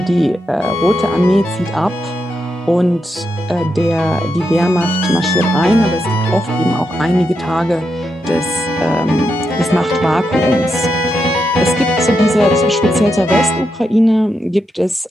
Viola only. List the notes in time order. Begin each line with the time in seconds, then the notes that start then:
Already playing: F#3
0.62 G#4
1.44 E4
1.86 D#4
2.30 D#4
3.15 E4
3.37 E4
3.58 E4
3.78 E4
3.99 E4
4.20 E4
4.41 D#4
4.62 D#4
4.82 D#4
5.02 D#4
5.22 D#4
5.43 D#4
5.63 E4
5.85 E4
6.05 F#4
6.26 F#4
6.48 D#4
6.70 D#4
6.92 E4
7.14 E4
7.37 E4
7.58 E4
7.81 E4
8.02 E4
8.24 B4
9.08 G#4
9.49 A4
10.32 C5
10.73 B4
11.14 C#5
11.56 B4
11.97 A4
12.40 G#4
12.84 F#4
13.28 E4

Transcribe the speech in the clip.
die äh, Rote Armee zieht ab und äh, der, die Wehrmacht marschiert ein, aber es gibt oft eben auch einige Tage des, ähm, des Machtvakuums. Es gibt zu dieser, speziell zur Westukraine, gibt es